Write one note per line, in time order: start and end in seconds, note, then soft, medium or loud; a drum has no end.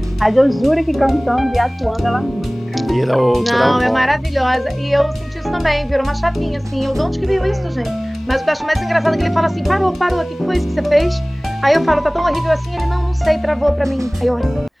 0.00 0.17 F#1 medium
0.00 0.15 F3 medium
0.00 0.15 A3 medium
0.00 0.15 D#4 medium
0.00 0.15 F#4 medium
0.00 snare soft
0.00 ride soft
0.18 0.62 A#1 medium
0.18 kick soft
0.18 ride medium
0.49 0.62 C#3 medium
0.49 0.62 A#3 soft
0.49 0.62 C4 soft
0.49 0.62 G#4 medium
0.64 1.07 C#2 medium
0.64 kick soft
0.64 hi-hat pedal soft
0.64 ride medium
0.93 1.50 C#3 medium
0.93 1.51 A#3 soft
0.93 1.51 C4 medium
0.93 1.51 G4 medium
0.93 1.09 C#5 medium
0.93 ride soft
1.08 1.52 D#2 medium
1.08 1.39 F5 medium
1.08 kick soft
1.08 ride soft
1.38 1.80 G5 loud
1.38 kick soft
1.54 1.97 F2 medium
1.54 kick soft
1.54 hi-hat pedal soft
1.54 ride medium
1.83 1.88 F5 medium
1.83 kick soft
1.98 2.26 G2 medium
1.98 2.68 C#3 medium
1.98 2.68 G3 medium
1.98 2.68 A#3 medium
1.98 2.68 F4 medium
1.98 kick soft
1.98 ride medium
2.28 muted upright bass stroke soft
2.43 2.87 A#2 medium
2.43 kick soft
2.43 hi-hat pedal soft
2.43 ride medium
2.73 2.88 C#3 medium
2.73 2.88 A#3 medium
2.73 2.88 C4 medium
2.73 2.88 E4 medium
2.73 2.88 G5 medium
2.73 ride soft
2.88 3.32 C3 medium
2.88 2.95 A#5 medium
2.88 kick soft
2.88 ride soft
3.18 3.65 C6 medium
3.33 3.77 G2 medium
3.33 kick soft
3.33 hi-hat pedal medium
3.33 ride medium
3.64 3.78 F3 medium
3.64 3.77 G#3 medium
3.64 3.78 D#4 medium
3.64 3.78 G4 medium
3.64 3.69 A#5 medium
3.79 3.94 F2 medium
3.79 kick soft
3.79 ride medium
3.94 4.09 D#2 soft
4.10 4.23 C2 medium
4.24 4.68 D#2 medium
4.24 kick soft
4.24 hi-hat pedal soft
4.24 ride medium
4.54 4.96 C5 medium
4.54 ride soft
4.69 5.13 C2 medium
4.69 kick soft
4.69 ride soft
5.00 5.46 D#5 loud
5.14 5.58 G#1 medium
5.14 kick soft
5.14 hi-hat pedal soft
5.14 ride medium
5.44 5.58 E3 medium
5.44 5.58 B3 medium
5.44 5.58 D4 soft
5.44 5.58 G#4 medium
5.44 6.91 G#5 medium
5.59 5.87 E1 medium
5.59 kick soft
5.59 ride medium
5.89 muted upright bass stroke soft
5.89 kick soft
6.04 6.48 A1 medium
6.04 kick soft
6.04 hi-hat pedal soft
6.04 ride medium
6.35 6.48 E3 medium
6.35 6.48 B3 medium
6.35 6.48 D4 medium
6.35 6.48 G#4 medium
6.35 ride soft
6.49 6.93 G#1 medium
6.64 snare soft
6.80 snare medium
6.94 7.38 B1 medium
6.94 7.21 E3 medium
6.94 7.22 B3 medium
6.94 7.21 D4 soft
6.94 7.22 G#4 medium
6.94 snare medium
6.94 hi-hat pedal soft
7.24 7.32 B4 medium
7.24 kick medium
7.24 crash medium
7.39 7.83 C2 medium
7.39 7.86 C5 medium
7.39 kick soft
7.85 8.28 D2 medium
7.85 8.27 E5 medium
7.85 kick soft
7.85 hi-hat pedal soft
7.85 ride medium
8.15 ride soft
8.30 8.57 E2 medium
8.30 8.58 G5 medium
8.30 kick soft
8.30 ride medium
8.58 8.65 A5 medium
8.58 muted upright bass stroke soft
8.75 9.18 A2 medium
8.75 9.17 G5 medium
8.75 kick soft
8.75 hi-hat pedal medium
8.75 ride medium
9.05 9.62 F3 medium
9.05 9.62 B3 medium
9.05 9.62 D4 medium
9.05 9.62 G4 medium
9.05 ride soft
9.20 9.63 G2 medium
9.20 9.66 F5 medium
9.20 kick soft
9.20 ride medium
9.65 9.92 F2 medium
9.65 9.91 F3 medium
9.65 9.92 B3 medium
9.65 9.92 D4 medium
9.65 9.92 G4 medium
9.65 10.07 D5 medium
9.65 kick soft
9.65 hi-hat pedal soft
9.65 ride medium
9.94 muted upright bass stroke soft
9.94 ride soft
10.10 10.53 E2 medium
10.10 10.86 B4 medium
10.10 kick soft
10.10 ride soft
10.39 10.96 F3 medium
10.39 10.96 B3 medium
10.39 10.96 D4 medium
10.39 10.97 G4 medium
10.54 10.98 D2 medium
10.54 kick soft
10.54 hi-hat pedal medium
10.54 ride medium
10.84 10.98 D5 medium
10.84 ride soft
10.99 11.43 C2 medium
10.99 11.45 E5 medium
10.99 kick soft
10.99 ride medium
11.44 11.72 A1 medium
11.44 11.86 G5 medium
11.44 kick soft
11.44 hi-hat pedal medium
11.44 ride medium
11.74 11.88 E3 medium
11.74 11.88 B3 medium
11.74 11.88 C4 medium
11.74 11.88 G4 medium
11.74 muted upright bass stroke soft
11.74 ride medium
11.88 12.32 G1 medium
11.88 12.19 B5 loud
11.88 kick soft
12.18 12.34 C6 loud
12.33 12.77 B1 medium
12.33 12.80 B5 medium
12.33 kick soft
12.33 hi-hat pedal medium
12.33 ride medium
12.64 ride soft
12.77 13.22 C2 medium
12.77 13.19 A5 medium
12.77 kick soft
12.77 ride soft
13.21 13.67 D2 medium
13.21 13.68 F5 medium
13.21 kick soft
13.21 hi-hat pedal soft
13.21 ride medium
13.67 14.11 D#2 medium
13.67 14.45 D5 medium
13.84 snare medium
13.99 snare medium
14.12 14.27 F2 medium
14.12 snare medium
14.12 hi-hat pedal medium
14.27 14.42 D#2 soft
14.40 14.56 C2 medium
14.40 14.68 D3 medium
14.40 14.68 A#3 medium
14.40 14.68 C4 medium
14.40 14.68 A4 medium
14.40 14.45 C5 medium
14.40 kick medium
14.40 crash medium
14.55 14.68 A#2 medium
14.55 14.68 D5 medium
14.55 kick soft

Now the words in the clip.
Mas eu juro que cantando e atuando ela muda. Vira outra Não, voz. é maravilhosa. E eu senti isso também, virou uma chavinha, assim. Eu, de onde que veio isso, é. gente? Mas o que eu acho mais engraçado é que ele fala assim, parou, parou, o que foi isso que você fez? Aí eu falo, tá tão horrível assim? Ele, não, não sei, travou pra mim. Aí eu,